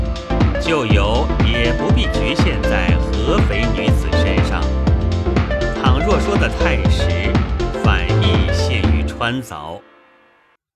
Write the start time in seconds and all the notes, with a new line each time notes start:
Already playing: A3 D4 E4 F4 C5 E5 D6
0.05 closed hi-hat
0.16 open hi-hat, ride
0.30 A1 A3 C4 D4 E4 F4 C5, snare, closed hi-hat
0.40 G2, kick, snare, closed hi-hat, ride
0.55 D5, snare, closed hi-hat
0.65 A#3 D4 E4 A4 C5 A5, open hi-hat, ride
0.89 C2 A#3 C4 D4 E4 A4 C5, kick, closed hi-hat, ride
1.04 closed hi-hat, ride
1.15 open hi-hat, ride
1.29 G1 E4, snare
1.40 kick, snare, closed hi-hat, ride
1.54 D5
1.65 G1 E4 D5, open hi-hat, ride
1.78 A#3 D4 E4 A4 C5, snare, closed hi-hat
1.89 C2 C4, kick, closed hi-hat, ride
2.04 E5, closed hi-hat
2.14 G1 A#3 D4 E4 A4 C5, open hi-hat, ride
2.28 E4, closed hi-hat
2.38 A#3 D4 E4 A4 C5, kick, snare, closed hi-hat, ride
2.53 closed hi-hat
2.63 A#1 D4 C5, open hi-hat, ride
2.78 C5
2.88 C2 A#3 C4 D4 E4 A4 C5, kick, closed hi-hat, ride
3.03 closed hi-hat
3.13 snare, open hi-hat, ride
3.27 G1 E4, snare
3.38 kick, snare, closed hi-hat, ride
3.52 E5
3.63 G1 E4, open hi-hat, ride
3.77 A#3 D4 E4 A4 C5, closed hi-hat
3.88 G1 C4, kick, closed hi-hat, ride
4.02 closed hi-hat
4.12 E2 A#3 D4 E4 A4 C5 D5, open hi-hat, ride
4.27 C2 E4, snare, closed hi-hat
4.37 A#3 D4 E4 A4 C5, kick, snare, closed hi-hat, ride
4.51 snare, closed hi-hat
4.62 D4, open hi-hat, ride
4.86 F2 A3 C4 E4 F4 G4 A4 C5 G5 E6, kick, closed hi-hat, ride
5.01 closed hi-hat, ride
5.11 open hi-hat, ride
5.25 C2 F4, snare
5.36 kick, snare, closed hi-hat, ride
5.51 D5
5.61 F1 F4 D5, open hi-hat, ride
5.75 A3 E4 F4 G4 C5, snare, closed hi-hat
5.86 F2 C4, kick, closed hi-hat, ride
6.00 F5, closed hi-hat
6.10 C2 A3 E4 F4 G4 C5, snare, open hi-hat, ride
6.25 F4, snare, closed hi-hat, ride
6.35 A3 E4 F4 G4 C5, kick, snare, closed hi-hat, ride
6.49 snare, closed hi-hat, ride
6.60 C2 E4 C5, snare, open hi-hat, ride
6.85 F2 A3 C4 E4 F4 G4 C5, kick, closed hi-hat, ride
6.99 D5, snare, closed hi-hat, ride
7.10 open hi-hat
7.24 C2 F4, closed hi-hat, ride
7.35 kick, snare, closed hi-hat, ride
7.49 closed hi-hat
7.59 F1 F4, open hi-hat, ride
7.74 A3 E4 F4 G4 C5, closed hi-hat
7.84 C2 C4, kick, closed hi-hat, ride
7.99 closed hi-hat
8.09 A2 A3 E4 F4 G4 C5, snare, open hi-hat, ride
8.22 F2 E5, snare, closed hi-hat, ride
8.33 A3 E4 F4 G4, kick, snare, closed hi-hat, ride
8.48 D5, snare, closed hi-hat, ride
8.59 A4, open hi-hat
8.74 ride
8.82 D2 A3 C4 D4 E4 F4 C5, snare, floor tom